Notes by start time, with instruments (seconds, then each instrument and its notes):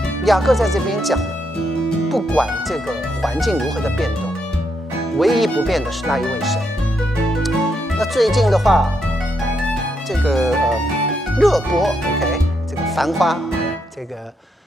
0.03 upright bass D2, steel-string acoustic guitar D3, fiddle D5, mandolin D5
0.23 mandolin F#4, fiddle F#4
0.41 steel-string acoustic guitar D3 A3 D4 F#4, fiddle A4, mandolin A4
0.61 steel-string acoustic guitar D4 F#4, mandolin D5, fiddle D5
0.78 steel-string acoustic guitar D3 A3 D4 F#4, mandolin C#5, fiddle C#5
0.98 steel-string acoustic guitar D4 F#4, mandolin E5, fiddle E5
1.16 upright bass E2, steel-string acoustic guitar E2
1.54 steel-string acoustic guitar E3 G#3 B3 E4
1.75 steel-string acoustic guitar B3 E4
1.91 steel-string acoustic guitar E3 G#3 B3 E4
2.12 steel-string acoustic guitar B3 E4
2.28 upright bass B1, steel-string acoustic guitar B2, mandolin G#5, fiddle G#5
2.48 mandolin F#5, fiddle F#5
2.66 upright bass B1, steel-string acoustic guitar B2, mandolin E5, fiddle E5
2.87 mandolin D5, fiddle D5
3.03 upright bass C#2, steel-string acoustic guitar C#3, mandolin E5, fiddle E5
3.23 mandolin G#5, fiddle G#5
3.40 upright bass D2, steel-string acoustic guitar D3, mandolin F#5, fiddle F#5
3.60 mandolin G#5, fiddle G#5
3.77 steel-string acoustic guitar G#2, mandolin E5, fiddle E5
3.98 mandolin D5, fiddle D5
4.15 steel-string acoustic guitar F#2, fiddle C#5, mandolin C#5
4.35 mandolin D5, fiddle D5
4.53 upright bass E2, steel-string acoustic guitar E2
4.90 steel-string acoustic guitar E3 G#3 B3 E4, mandolin B3 E4 B4 G#5
5.11 steel-string acoustic guitar B3 E4
5.27 steel-string acoustic guitar E3 G#3 B3 E4, mandolin B3 E4 B4 G#5, fiddle G#5
5.48 steel-string acoustic guitar E4, mandolin F#5, fiddle F#5
5.52 steel-string acoustic guitar B3
5.65 upright bass B1, steel-string acoustic guitar B2, mandolin E5, fiddle E5
5.85 mandolin C#5, fiddle C#5
6.03 steel-string acoustic guitar F#2, mandolin B3 E4 B4 G#5, fiddle B4
6.23 mandolin D5, fiddle D5
6.41 steel-string acoustic guitar G#2, mandolin B3 E4 B4 E5 G#5, fiddle E5
6.61 mandolin D5, fiddle D5
6.77 upright bass A1, steel-string acoustic guitar A2, fiddle C#5, mandolin C#5
6.98 fiddle B4, mandolin B4
7.15 steel-string acoustic guitar E3 A3 C#4 E4, mandolin A3 E4 A4 C#5 A5, fiddle A4
7.35 steel-string acoustic guitar C#4 E4, mandolin B4, fiddle B4
7.52 steel-string acoustic guitar E3 A3 C#4 E4, mandolin A3 E4 C#5 A5, fiddle C#5
7.72 steel-string acoustic guitar C#4 E4, mandolin D5, fiddle D5
7.90 upright bass E2, steel-string acoustic guitar E2, mandolin E5, fiddle E5
8.10 mandolin D5, fiddle D5
8.27 upright bass G#1, steel-string acoustic guitar G#2, mandolin A3 E4 C#5 A5, fiddle C#5
8.47 mandolin B4, fiddle B4
8.64 upright bass F#1, steel-string acoustic guitar F#2, mandolin A3 E4 C#5 A5, fiddle C#5
8.84 mandolin D5, fiddle D5
9.02 upright bass E1, steel-string acoustic guitar E2, mandolin E5, fiddle E5
9.20 mandolin F#5, fiddle F#5
9.39 steel-string acoustic guitar B2, mandolin B3 E4 B4 G#5, fiddle G#5
9.58 mandolin A5, fiddle A5
9.77 steel-string acoustic guitar C#3, mandolin B3 E4 B4 G#5, fiddle G#5
9.97 mandolin E5, fiddle E5
10.14 upright bass D2, steel-string acoustic guitar D3, mandolin F#5, fiddle F#5
10.35 fiddle G#5, mandolin G#5
10.52 steel-string acoustic guitar D3 A3 D4 F#4, mandolin A3 F#4 D5 A5, fiddle A5
10.71 steel-string acoustic guitar D4 F#4, mandolin A#5, fiddle A#5
10.89 steel-string acoustic guitar D3 A3 D4 F#4, mandolin A3 F#4 D5 A5, fiddle A5
11.09 steel-string acoustic guitar D4 F#4, mandolin G#5, fiddle G#5
11.26 upright bass A1, steel-string acoustic guitar A2, mandolin F#5, fiddle F#5
11.63 upright bass C#2, mandolin A3 F#4 D5 A5, steel-string acoustic guitar A3 D4 F#4
11.84 fiddle G#5, mandolin G#5
12.02 upright bass D2, steel-string acoustic guitar D3 A3 D4 F#4, mandolin A3 F#4 D5 A5, fiddle A5
12.22 steel-string acoustic guitar D4 F#4, mandolin D5, fiddle D5
12.40 upright bass E2, steel-string acoustic guitar E2
12.76 steel-string acoustic guitar E3 G#3 B3 E4, mandolin B3 E4 B4 G#5
12.97 steel-string acoustic guitar B3 E4
13.14 steel-string acoustic guitar E3 G#3 B3 E4, mandolin B3 E4 B4 G#5
13.34 steel-string acoustic guitar B3 E4
13.51 steel-string acoustic guitar E2 B2 E3 G#3 B3 E4, upright bass E2, mandolin B3 E4 B4 E5 G#5, fiddle E5